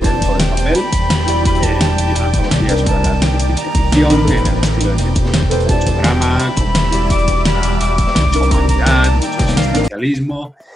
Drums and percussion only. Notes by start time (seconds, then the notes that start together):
0.04 kick, closed hi-hat, ride
0.22 kick, closed hi-hat, ride
0.40 snare, closed hi-hat, ride
0.57 closed hi-hat, ride
0.75 closed hi-hat, ride
0.93 kick, closed hi-hat, ride
1.10 snare, closed hi-hat, ride
1.19 snare
1.28 snare, closed hi-hat, open hi-hat, ride
1.45 kick, closed hi-hat, ride
1.55 closed hi-hat
1.63 kick, closed hi-hat, ride
1.81 snare, closed hi-hat, ride
1.98 closed hi-hat, ride
2.15 closed hi-hat, ride
2.34 kick, closed hi-hat, ride
2.43 snare
2.51 snare, closed hi-hat, ride
2.60 kick
2.69 closed hi-hat, open hi-hat, ride
2.78 closed hi-hat
2.86 kick, closed hi-hat, ride
3.04 kick, closed hi-hat, ride
3.22 snare, closed hi-hat, ride
3.40 closed hi-hat, ride
3.57 closed hi-hat, ride
3.75 kick, closed hi-hat, ride
3.92 snare, closed hi-hat, ride
4.01 snare
4.09 snare, closed hi-hat, open hi-hat, ride
4.27 kick, closed hi-hat, ride
4.37 closed hi-hat
4.45 kick, closed hi-hat, ride
4.63 snare, closed hi-hat, ride
4.81 closed hi-hat, ride
4.98 closed hi-hat, ride
5.15 kick, closed hi-hat, ride
5.26 snare
5.34 snare, closed hi-hat, ride
5.43 kick
5.51 closed hi-hat, open hi-hat, ride
5.60 closed hi-hat
5.69 kick, closed hi-hat, ride
5.87 kick, closed hi-hat, ride
6.04 snare, closed hi-hat, ride
6.21 closed hi-hat, ride
6.40 closed hi-hat, ride
6.57 kick, closed hi-hat, ride
6.75 snare, closed hi-hat, ride
6.84 snare
6.92 snare, closed hi-hat, open hi-hat, ride
7.10 kick, closed hi-hat, ride
7.19 closed hi-hat
7.28 kick, closed hi-hat, ride
7.45 snare, closed hi-hat, ride
7.63 closed hi-hat, ride
7.81 closed hi-hat, ride
7.98 kick, closed hi-hat, ride
8.07 snare
8.15 snare, closed hi-hat, ride
8.25 kick
8.34 closed hi-hat, open hi-hat, ride
8.43 closed hi-hat
8.51 kick, closed hi-hat, ride
8.69 kick, closed hi-hat, ride
8.87 snare, closed hi-hat, ride
9.04 closed hi-hat, ride
9.22 closed hi-hat, ride
9.39 kick, snare, closed hi-hat, ride
9.49 snare, closed hi-hat
9.57 snare, closed hi-hat, ride
9.66 snare
9.74 snare, closed hi-hat, open hi-hat, ride
9.84 snare, closed hi-hat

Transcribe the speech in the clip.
El Zoo de Papel. Em, y es una antología de relatos de ciencia ficción en el estilo de que Liu, con mucho drama, con mucha, mucha humanidad, mucho existencialismo,